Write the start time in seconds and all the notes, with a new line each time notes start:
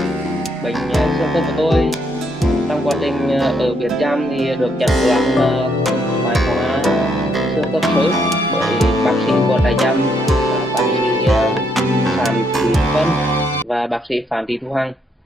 Already playing: D#2 D#3 F#3 A3 C#4 F4 F#4
0.24 F2
0.45 F#3, closed hi-hat
0.74 C#2
0.93 D2 D3 F3 C4 E4 A4, kick, closed hi-hat
1.44 F3
1.71 F2 B3 G4, kick
1.93 D4, finger snap, closed hi-hat
2.21 E4
2.41 F2 A3 C4 F4, kick, closed hi-hat
2.91 E2, closed hi-hat
3.40 D2 C4
3.89 F3 C4 E4
4.38 F3
4.87 C2 C3 C4 A4 E5, kick, closed hi-hat, crash
5.16 D4 B4
5.37 B2 E3 D4 F#4 D5
5.65 E2
5.86 G3 B3 E4 C5, clap, closed hi-hat
6.35 E2, kick, closed hi-hat
6.84 D2 G3 B3 E4 B4, closed hi-hat
7.33 C2 B3
7.63 cross-stick
7.83 E2 E3 F3 G#3 D4 G#4 F5 D6, clap
8.11 F2
8.32 F4, closed hi-hat
8.60 G#2
8.80 A2 A3 C4 A4 A5, kick, closed hi-hat
9.08 D4 B4
9.29 C3 G3 F#4 B4 D5
9.59 C3, kick
9.78 C4 E4 G4 B4 C5, clap, closed hi-hat
10.27 C3 A4 C5, kick, closed hi-hat
10.77 B2 G4 B4, closed hi-hat
11.27 A2 G4, kick
11.57 cross-stick
11.76 F#2 C3 G3 B3 C4 G4 B4, clap
12.05 F#2
12.25 A4, closed hi-hat
12.54 C#2 B4
12.74 D2 D3 C5 F#5 D6, kick, closed hi-hat
13.52 F#2